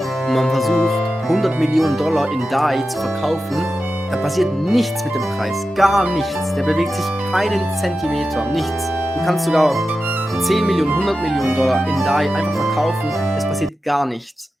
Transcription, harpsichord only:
X:1
M:3/4
L:1/8
Q:1/4=106
K:C
V:1 name="Harpsichord"
[EGc]6 | [K:G] [DGd]4 [EA^c]2 | [DAc]6 | [DGB]4 [DAd]2 |
[B,Gd]6 | [K:Am] [B,Ge]4 [A,Ae]2 | [A,Ad]4 [CA^d]2 | [DGd]2 [A,Ec]2 [DGB]2 |]
V:2 name="Harpsichord" clef=bass
C,2 A,,2 B,,2 | [K:G] G,,2 B,,2 G,,2 | F,,2 G,,2 A,,2 | G,,2 D,,2 F,,2 |
G,,2 F,,2 D,,2 | [K:Am] E,,2 E,2 A,,2 | F,,2 D,,2 ^F,,2 | G,,2 A,,2 G,,2 |]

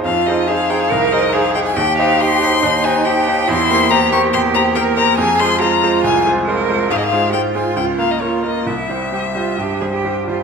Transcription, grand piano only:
X:1
M:4/4
L:1/8
Q:1/4=140
K:Cm
V:1 name="Grand piano"
F,, [EAc] [EAc] [EAc] C,, [EAc] [EAc] [EAc] | E,, [EGc] [EGc] [EGc] E,, [EGc] [EGc] [EGc] | [K:Fm] =E,, [B,Gc] [B,Gc] [B,Gc] E,, [B,Gc] [B,Gc] [B,Gc] | F,, [A,Fc] [A,Fc] [A,Fc] C,, [A,Fc] [A,Fc] [A,Fc] |
A,, [A,Fc] [A,Fc] [A,Fc] D,, [B,FB] [B,FB] [B,FB] | C,, [G,Gc] [G,Gc] [G,Gc] G,, [G,Gc] [G,Gc] [G,Gc] |]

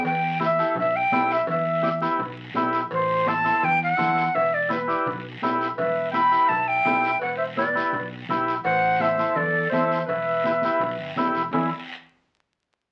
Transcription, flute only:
X:1
M:4/4
L:1/8
Q:1/4=167
K:Em
V:1 name="Flute"
g2 e2 e g2 e | e3 z4 z | c2 a2 g f3 | e d B3 z3 |
e2 b2 a g3 | f e d3 z3 | f2 e2 d2 e2 | e6 z2 |
z8 |]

